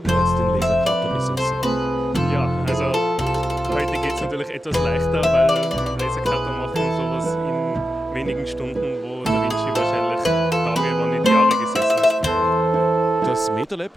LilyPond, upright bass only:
\new Staff \with { instrumentName = "Upright bass" } { \clef bass \time 9/8 \key a \minor \tempo 4. = 40 f,,4 c,4 f,,4 c,4. | e,,4 b,,4 e,,4 b,,4. | a,,4 e,4 a,,4 e,4. | }